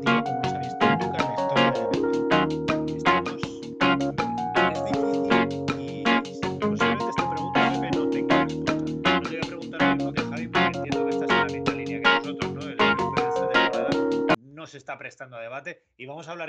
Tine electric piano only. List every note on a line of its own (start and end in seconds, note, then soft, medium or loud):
0.00 1.89 C#4 medium
0.00 1.91 G#4 medium
0.00 1.17 A#4 medium
0.00 0.07 F5 medium
0.07 0.25 F5 medium
0.26 0.43 F#5 medium
0.44 0.79 F#5 medium
0.81 1.16 G#5 medium
1.19 1.37 D#5 medium
1.19 1.37 A#5 medium
1.38 1.56 C#5 medium
1.38 1.90 A#5 medium
1.56 1.74 C5 medium
1.76 2.02 A#4 medium
1.91 4.88 C#4 medium
1.91 4.90 D#4 medium
1.91 4.89 F4 medium
1.97 2.02 G#4 medium
2.03 4.94 A#4 medium
4.19 4.37 G#5 medium
4.38 4.55 F#5 medium
4.56 4.74 D#5 medium
4.76 5.11 C#5 medium
4.90 7.87 C#4 medium
4.90 7.89 G#4 medium
4.90 7.88 F5 medium
4.96 5.01 A4 medium
5.03 7.94 A#4 medium
6.81 6.98 C6 medium
7.00 7.17 A#5 medium
7.18 7.53 G#5 medium
7.56 7.91 F#5 medium
7.90 10.87 C#4 medium
7.90 10.88 F4 medium
7.94 10.89 D#4 medium
7.94 10.90 A#4 medium
10.90 13.87 C#4 medium
10.90 13.88 F5 medium
10.94 13.89 G#4 medium
10.94 13.15 A#4 medium
12.79 12.97 C6 medium
12.99 13.16 A#5 medium
13.17 13.35 A#4 medium
13.17 13.52 F#5 medium
13.36 13.72 C5 medium
13.54 13.89 D#5 medium
13.73 14.09 C#5 medium
13.88 14.35 C#4 medium
13.88 14.35 F4 medium
13.92 14.35 D#4 medium
13.92 14.35 A#4 medium